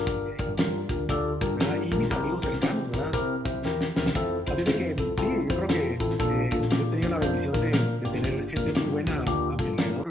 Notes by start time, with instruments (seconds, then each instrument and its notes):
Already playing: fingered electric bass G1, tine electric piano D4 F4 G4 A#4
0.07 kick, closed hi-hat
0.39 tine electric piano D4 F4 G4 A#4, kick, closed hi-hat
0.48 fingered electric bass G1
0.57 fingered electric bass G2, tine electric piano D4 F4 G4 A#4, snare, closed hi-hat
0.89 fingered electric bass D2, tine electric piano D4 F4 G4 A#4, kick, closed hi-hat
1.09 fingered electric bass D2, tine electric piano D4 F4 G4 A4, kick, closed hi-hat
1.40 fingered electric bass G2, tine electric piano D4 F4 G4 A#4, kick, closed hi-hat
1.60 tine electric piano D4 F4 G4 A#4, snare, closed hi-hat
1.92 fingered electric bass B1, tine electric piano D4 F4 G4 A#4, kick, closed hi-hat
2.02 snare
2.10 tine electric piano C4 E4 G4 A#4, kick, closed hi-hat
2.42 tine electric piano C4 E4 G4 A#4, kick, closed hi-hat
2.53 fingered electric bass C2, snare
2.62 fingered electric bass C3, tine electric piano C4 E4 G4 C5, snare, closed hi-hat
2.93 fingered electric bass G1, tine electric piano C4 E4 G4 A#4, kick, closed hi-hat
3.13 fingered electric bass C3, tine electric piano C4 E4 G4 A#4, kick, closed hi-hat
3.44 fingered electric bass C2, tine electric piano C4 E4 G4 C5 E5, kick, closed hi-hat
3.64 fingered electric bass E2, tine electric piano C4 E4 G4 A#4 G5, snare
3.81 snare
3.95 fingered electric bass D2, tine electric piano C4 E4 G4 A#4, snare
4.06 fingered electric bass C2, snare
4.15 fingered electric bass F1, tine electric piano C4 E4 F4 A4, kick, closed hi-hat
4.47 tine electric piano C4 E4 F4 C5, kick, closed hi-hat
4.57 fingered electric bass F1, snare
4.66 fingered electric bass F2, tine electric piano C4 E4 F4 C5, snare, closed hi-hat
4.98 fingered electric bass C2, tine electric piano C4 E4 F4 A4, kick, closed hi-hat
5.18 fingered electric bass C2, tine electric piano C4 E4 F4 A4, kick, closed hi-hat
5.49 fingered electric bass F2, tine electric piano C4 E4 F4 C5, kick, closed hi-hat
5.68 tine electric piano C4 E4 F4 A4, snare, closed hi-hat
6.00 fingered electric bass A1, tine electric piano C4 E4 F4 A4, kick, closed hi-hat
6.10 snare
6.19 fingered electric bass A#1, tine electric piano A#3 D4 F4 A4, kick, closed hi-hat
6.51 tine electric piano A#3 D4 F4 A4, kick, closed hi-hat
6.61 fingered electric bass A#1, snare
6.71 fingered electric bass A#2, tine electric piano A#3 D4 F4 G4, snare, closed hi-hat
7.02 fingered electric bass F2, tine electric piano A#3 D4 F4 G4, kick, closed hi-hat
7.21 fingered electric bass F2, tine electric piano A#3 D4 F4 C5, kick, closed hi-hat
7.52 fingered electric bass A#2, tine electric piano A#3 D4 F4 A#4, kick, closed hi-hat
7.72 tine electric piano A#3 D4 F4 A#4, snare, closed hi-hat
8.04 fingered electric bass G1, tine electric piano A#3 D4 F4 G4, closed hi-hat
8.15 snare
8.24 kick, closed hi-hat
8.55 tine electric piano A#3 D4 F4 A#4, kick, closed hi-hat
8.66 fingered electric bass G1, snare
8.75 fingered electric bass G2, tine electric piano A#3 D4 F4 G4, snare, closed hi-hat
9.07 fingered electric bass D2, tine electric piano A#3 D4 F4 G4, kick, closed hi-hat
9.26 fingered electric bass D2, tine electric piano A#3 D4 F4 G4, kick, closed hi-hat
9.58 fingered electric bass G2, tine electric piano A#3 D4 F4 A4, kick, closed hi-hat
9.78 tine electric piano A#3 D4 F4 A#4, snare, closed hi-hat